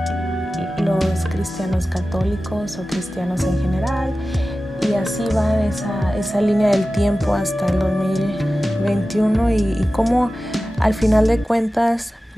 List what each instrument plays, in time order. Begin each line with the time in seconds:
Already playing: fm bass E2, analog synth pad D3 G3 B3 E4, fm electric piano E3 B3 F#4 G4 D5, soft synth lead F#5
0.06 closed hi-hat
0.54 fm bass E3, closed hi-hat
0.78 fm bass E3
1.01 fm bass E2, snare, closed hi-hat
1.26 cross-stick
1.49 open hi-hat
1.73 fm bass E2, kick
1.96 closed hi-hat
2.21 kick
2.44 closed hi-hat
2.92 snare, closed hi-hat
3.38 fm bass C#2, analog synth pad B2 C#3 G#3 B3, fm electric piano C#3 B3 C#4 E4, kick, open hi-hat
3.42 fm electric piano C#5
3.87 soft synth lead G#5, closed hi-hat
4.34 soft synth lead C#5, kick, closed hi-hat
4.82 snare, closed hi-hat
5.06 cross-stick
5.30 fm bass D#2, open hi-hat
5.78 soft synth lead D#5, closed hi-hat
6.02 kick
6.25 soft synth lead E5, closed hi-hat
6.73 snare, closed hi-hat
6.97 kick
7.20 fm electric piano C#3 B3 D#4 E4 F#4, soft synth lead D5, kick, open hi-hat
7.67 fm bass D2, fm electric piano D3 C4 E4 F4, analog synth pad F3 A3 C4 D4 E5, kick, closed hi-hat
7.71 fm electric piano C#5
7.78 fm electric piano D5
8.15 fm bass D3, closed hi-hat
8.40 fm bass D3
8.63 fm bass A2, snare, closed hi-hat
8.87 cross-stick
9.11 closed hi-hat
9.35 fm bass A1, kick
9.58 closed hi-hat
9.83 kick
10.06 closed hi-hat
10.54 snare, closed hi-hat
10.78 kick
11.01 fm bass A#1, closed hi-hat, open hi-hat
11.25 closed hi-hat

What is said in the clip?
los cristianos católicos o cristianos en general, y así va esa, esa línea del tiempo hasta el 2021 y, y cómo al final de cuentas